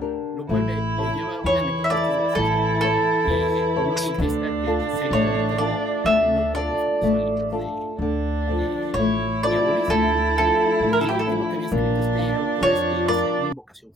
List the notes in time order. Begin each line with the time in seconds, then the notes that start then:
Already playing: D2 D3
0.01 D4 G4 A#4
0.48 A1 A3 E4
0.98 E4 A4 C#5
1.44 E2 E3 E4 C#5
1.84 E5
1.90 E4 A4 D5 E5
2.35 A1 E3 A4
2.81 E4 A4 C#5
3.27 E2 E3
3.76 E4 A4 C#5
4.18 D2 D3 D4
4.66 D4 F4 A4
5.11 A1 A3 C#5
5.58 D4 F4 A4 D5
6.04 D2 A3 E5
6.53 D4 F4 A4 D5
7.02 A1 A3
7.52 D4 F4 A4
7.99 D2 D3 D4
8.49 F3 D4 A4
8.94 A1 E4 C#5
8.99 A3
9.43 F3 D4 A4 D5
9.88 D2 A4
9.92 A3
10.38 F3 D4 A4
10.80 A1 A3
10.93 A#4
11.01 A4
11.09 G4
11.19 A4
11.27 F3 D4 A4
11.72 A#1 A#3 D4
12.18 D4 F4 A#4
12.61 F2 F3 C#5
13.08 F4 A#4 D5